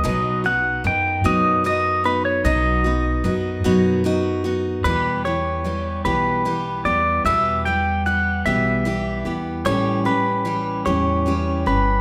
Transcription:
X:1
M:6/8
L:1/16
Q:3/8=50
K:Edor
V:1 name="Pedal steel guitar"
^d2 f2 g2 d2 d2 B c | ^d8 z4 | B2 c4 B4 d2 | e2 g2 f2 e4 z2 |
c2 B4 c4 B2 |]
V:2 name="Steel-string acoustic guitar"
[B,,F,B,^DF]2 [B,DF]2 [F,B,D]2 [B,,F,B,DF]2 [F,B,DF]2 [B,DF]2 | [B,,F,B,^DF]2 [B,DF]2 [F,B,DF]2 [B,,F,B,DF]2 [F,B,DF]2 [B,DF]2 | [E,,B,,E,G,B,G]2 [E,G,B,G]2 [E,G,B,G]2 [E,,B,,E,G,B,G]2 [E,G,B,G]2 [E,G,B,G]2 | [E,,B,,E,G,B,G]2 [E,G,B,G]2 [E,G,B,G]2 [E,,B,,E,G,B,G]2 [E,G,B,G]2 [E,G,B,G]2 |
[A,,E,G,CG]2 [G,CG]2 [E,G,CG]2 [A,,E,G,CG]2 [E,G,CG]2 [G,CG]2 |]
V:3 name="Upright bass" clef=bass
B,,,4 F,,2 F,,6 | B,,,4 F,,2 F,,6 | E,,6 B,,,4 E,,2 | E,,6 B,,,4 E,,2 |
A,,,6 E,,4 G,,,2 |]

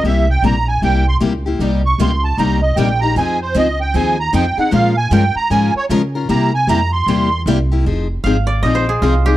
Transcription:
X:1
M:4/4
L:1/8
Q:"Swing" 1/4=154
K:Fm
V:1 name="Accordion"
=e g b a g c' z2 | z d' c' =a b e g b | a c e g a b g _g | f a g b a d z2 |
b a b c'3 z2 | z8 |]
V:2 name="Koto"
z8 | z8 | z8 | z8 |
z8 | z2 f =d (3e c A F G |]
V:3 name="Steel-string acoustic guitar"
[C,G,B,=EG] z [C,G,B,EG] z [C,G,B,EG] z [C,G,B,EG] [B,EG] | [C,G,B,EG] z [C,G,B,EG] z [C,G,B,EG] z [C,G,B,EG] [B,EG] | [F,CEA] z [F,CEA] z [F,CEA] z [F,CEA] [CEA] | [F,A,DFB] z [F,A,DFB] z [F,A,DFB] z [F,A,DFB] [DFB] |
[C,G,B,=EG] z [C,G,B,EG] z [C,G,B,EG] z [C,G,B,EG] [B,EG] | [F,CEA] z [F,CEA] z [F,CEA] z [F,CEA] [CEA] |]
V:4 name="Steel-string acoustic guitar"
z8 | [C,G,B,EG] z [C,G,B,EG] z [C,G,B,EG] z [C,G,B,EG] z | [F,CEA] z [F,CEA] z [F,CEA] z [F,CEA] z | [F,A,DFB] z [F,A,DFB] z [F,A,DFB] z [F,A,DFB] z |
[C,G,B,=EG] z [C,G,B,EG] z [C,G,B,EG] z [C,G,B,EG] z | z8 |]
V:5 name="Upright bass" clef=bass
C,,2 B,,,2 C,,2 D,,2 | C,,2 D,,2 C,,2 B,,,2 | F,,2 D,,2 E,,2 F,, z | B,,2 G,, z A,, z D,2 |
C,2 F,,2 =E,,2 C,,2 | F,,,2 A,,,2 B,,,2 C,,2 |]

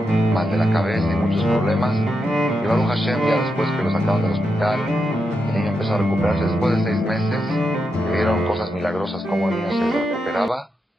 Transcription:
X:1
M:3/4
L:1/8
Q:"Swing" 1/4=137
K:Dm
V:1 name="Steel-string acoustic guitar"
[E,G,CE]2 [E,G,CE] [G,CE] [E,G,CE]2 | [G,,D,F,B,DF]2 [F,B,DF] [F,B,DF] [F,B,DF]2 | [A,,E,A,CE]2 [E,A,CE] [A,CE] [E,A,CE]2 | [C,E,G,CE]2 [E,G,CE] [G,CE] [E,G,CE] [G,CE] |
[B,,D,G,B,D]2 [D,G,B,D] [G,B,D] [D,G,B,D]2 | [A,,E,A,CE]2 [E,A,CE] [A,CE] [E,A,CE] [A,CE] | [D,,A,,F,A,DE]2 [F,A,DE]2 [F,A,DE]2 | z6 |]
V:2 name="Harp"
A, G, A, G, E, G, | B, G, A, C D B, | A, A, D C C G, | A, G, A, C D B, |
A, G, A, G, E, F, | A, G, A,2 D C | F,4 z2 | G F B d c B |]
V:3 name="Cello" clef=bass
A,, G,, A,, G,, E,, G,, | B,, G,, A,, C, D, B,, | A,, A,, D, C, C, G,, | A,, G,, A,, C, D, B,, |
A,, G,, A,, G,, E,, F,, | A,, G,, A,, C, D, C, | F,,4 z2 | G, F, B, D C B, |]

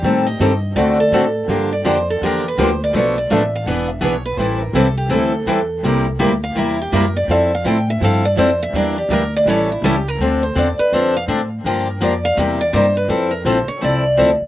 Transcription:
X:1
M:4/4
L:1/16
Q:"Swing" 1/4=165
K:Aphr
V:1 name="Steel-string acoustic guitar"
G2 _e6 d2 A6 | z2 d2 c2 A2 B2 =B2 c2 d2 | _d2 =d2 e2 f2 _g2 e2 _d2 =B2 | c2 B2 A2 G2 A8 |
z6 f2 e2 G2 B2 d2 | e2 f2 g2 e2 f2 d2 c2 e2 | d2 G2 B2 d2 ^c2 E2 G2 B2 | [K:Dm] A2 c2 d2 =B2 c2 f2 z4 |
g2 B2 d2 f2 e2 d2 c2 =B2 | A2 B2 c2 ^c2 d4 z4 |]
V:2 name="Steel-string acoustic guitar"
[_E,G,CGA]2 z2 [E,G,CGA] z3 [D,A,C^FA]2 z2 [D,A,CFA] z3 | [D,F,B,DG]2 z2 [D,F,B,DG] z3 [D,F,B,DG]2 z2 [D,F,B,DG] z3 | [=B,,F,A,DA]2 z2 [B,,F,A,DA] z3 [E,=B,D^G]2 z2 [E,B,DG] z3 | [E,G,CEA]2 z2 [E,G,CEA] z3 [E,G,CEA]2 z2 [E,G,CEA] z3 |
[C,G,B,EG]2 z2 [C,G,B,EG] z3 [C,G,B,EG]2 z2 [C,G,B,EG] z3 | [F,CEA]2 z2 [F,CEA] z3 [F,CEA]2 z2 [F,CEA] z3 | [E,B,DG]2 z2 [E,B,DG] z3 [E,G,^CEA]2 z2 [E,G,CEA] z3 | [K:Dm] [D,F,CDA]2 z2 [D,F,CDA] z3 [D,F,CDA]2 z2 [D,F,CDA] z3 |
[D,F,B,DG]2 z2 [D,F,B,DG] z3 [C,G,B,EG]2 z2 [C,G,B,EG] z3 | [F,CEA]2 z2 [F,CEA] z3 [F,CEA]2 z2 [F,CEA] z3 |]
V:3 name="Steel-string acoustic guitar"
[_E,G,CGA]2 z2 [E,G,CGA] z3 [D,A,C^FA]2 z2 [D,A,CFA] z3 | [D,F,B,DG]2 z2 [D,F,B,DG] z3 [D,F,B,DG]2 z2 [D,F,B,DG] z3 | [=B,,F,A,DA=B]2 z2 [B,,F,A,DAB] z3 [E,=B,D^GB]2 z2 [E,B,DGB] z3 | [E,G,CEA]2 z2 [E,G,CEA] z3 [E,G,CEA]2 z2 [E,G,CEA] z3 |
[C,G,B,EG]2 z2 [C,G,B,EG] z3 [C,G,B,EG]2 z2 [C,G,B,EG] z3 | [F,CEA]2 z2 [F,CEA] z3 [F,CEA]2 z2 [F,CEA] z3 | [E,G,DEB]2 z2 [E,G,DEB] z3 [E,G,^CEA]2 z2 [E,G,CEA] z3 | [K:Dm] z16 |
z16 | z16 |]
V:4 name="Upright bass" clef=bass
A,,4 G,,4 D,,4 A,,4 | G,,4 F,,4 E,,4 D,,4 | =B,,,4 A,,,4 E,,,4 B,,,4 | A,,,4 C,,4 D,,4 E,,4 |
C,,4 D,,4 E,,4 _G,,4 | F,,4 A,,4 G,,4 F,,4 | E,,4 D,,4 A,,,4 ^C,,4 | [K:Dm] D,,4 E,,2 z2 F,,4 A,,4 |
G,,4 F,,4 E,,4 G,,4 | F,,4 B,,,2 z2 C,,4 D,,2 z2 |]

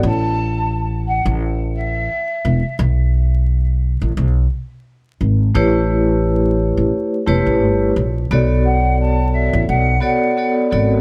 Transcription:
X:1
M:4/4
L:1/16
Q:"Swing 16ths" 1/4=87
K:Amix
V:1 name="Flute"
a4 z2 f z3 e6 | z16 | z16 | z2 f2 a2 e2 f2 f3 z3 |]
V:2 name="Vibraphone"
z16 | z16 | [A,EGBc]8- [A,EGBc]2 [A,EGBc]4 z2 | [B,FAcd]8- [B,FAcd]2 [B,FAcd]2 [B,FAcd]2 [B,FAcd]2 |]
V:3 name="Upright bass" clef=bass
A,,,6- A,,, A,,,4- A,,, z2 E,,, z | B,,,6- B,,, A,,, B,,,2 z4 ^G,,,2 | A,,,6- A,,, A,,, z2 E,,, A,,, G,,,2 ^A,,,2 | B,,,6- B,,, A,,, B,,,2 z4 ^G,,,2 |]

